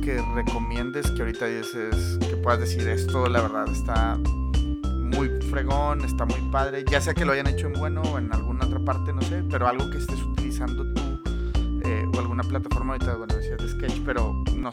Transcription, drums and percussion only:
0.18 closed hi-hat
0.47 snare, closed hi-hat
0.76 closed hi-hat
1.04 kick, closed hi-hat
1.34 snare, closed hi-hat
1.63 closed hi-hat
1.92 kick, closed hi-hat
2.21 snare, closed hi-hat
2.50 closed hi-hat
2.79 closed hi-hat
3.08 closed hi-hat
3.37 snare, closed hi-hat
3.66 closed hi-hat
3.96 kick, closed hi-hat
4.25 kick, closed hi-hat
4.54 kick, closed hi-hat
4.84 closed hi-hat
5.13 snare, closed hi-hat
5.42 closed hi-hat
5.71 kick, snare, closed hi-hat
6.00 closed hi-hat
6.29 snare, closed hi-hat
6.59 closed hi-hat
6.87 kick, closed hi-hat
7.17 kick, closed hi-hat
7.46 kick, closed hi-hat
7.75 closed hi-hat
8.04 snare, closed hi-hat
8.33 kick, closed hi-hat
8.61 kick, closed hi-hat
8.92 closed hi-hat
9.21 snare, closed hi-hat
9.50 closed hi-hat
9.79 kick, closed hi-hat
10.09 kick, closed hi-hat
10.38 kick, closed hi-hat
10.67 closed hi-hat
10.96 snare, closed hi-hat
11.26 kick, closed hi-hat
11.54 kick, closed hi-hat
11.84 closed hi-hat
12.13 snare, closed hi-hat
12.42 closed hi-hat
12.71 kick, closed hi-hat
13.01 kick, closed hi-hat
13.29 kick, closed hi-hat
13.59 snare, closed hi-hat
13.88 snare, closed hi-hat
14.18 kick, closed hi-hat
14.47 kick, closed hi-hat

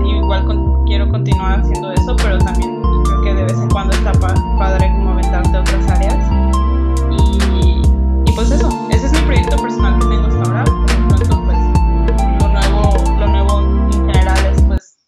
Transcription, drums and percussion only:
1.32 kick, closed hi-hat
1.75 closed hi-hat
1.97 kick, closed hi-hat
2.18 clap, closed hi-hat
2.40 kick, closed hi-hat
2.48 closed hi-hat
2.55 closed hi-hat
2.62 closed hi-hat
3.05 closed hi-hat
3.49 closed hi-hat
3.70 kick, closed hi-hat
3.92 clap, closed hi-hat
4.14 kick, closed hi-hat
4.21 closed hi-hat
4.29 closed hi-hat
4.36 kick, closed hi-hat
4.79 kick, closed hi-hat
5.23 closed hi-hat
5.45 kick, closed hi-hat
5.66 clap, closed hi-hat
5.88 kick, closed hi-hat
5.95 closed hi-hat
6.03 closed hi-hat
6.10 closed hi-hat
6.53 closed hi-hat
6.97 closed hi-hat
7.18 kick, closed hi-hat, open hi-hat
7.26 closed hi-hat
7.33 closed hi-hat
7.40 clap, closed hi-hat
7.62 kick, closed hi-hat
7.84 kick, closed hi-hat
8.27 kick, closed hi-hat, crash
8.60 cross-stick
8.71 closed hi-hat
8.92 kick, closed hi-hat
9.14 clap, closed hi-hat
9.36 kick, closed hi-hat
9.43 cross-stick, closed hi-hat
9.51 closed hi-hat
9.58 closed hi-hat
10.01 closed hi-hat
10.45 closed hi-hat
10.66 kick, cross-stick, closed hi-hat
10.88 clap, closed hi-hat
11.10 kick, closed hi-hat
11.17 cross-stick, closed hi-hat
11.24 closed hi-hat
11.32 kick, closed hi-hat
11.75 kick, closed hi-hat
12.08 cross-stick
12.18 closed hi-hat
12.40 kick, closed hi-hat
12.62 clap, closed hi-hat
12.84 kick, closed hi-hat
12.91 cross-stick, closed hi-hat
12.98 closed hi-hat
13.06 closed hi-hat
13.49 closed hi-hat
13.92 closed hi-hat
14.14 kick, cross-stick, closed hi-hat, open hi-hat
14.22 closed hi-hat
14.29 closed hi-hat
14.36 clap, closed hi-hat
14.58 kick, closed hi-hat

